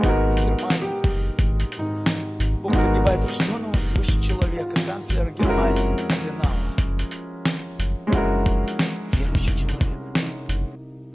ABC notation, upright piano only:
X:1
M:4/4
L:1/8
Q:"Swing 16ths" 1/4=89
K:G#m
V:1 name="Upright piano"
[G,B,DFA]8 | [G,B,DFA]8 | [G,CEFA]8 | [G,CEFA]8 |]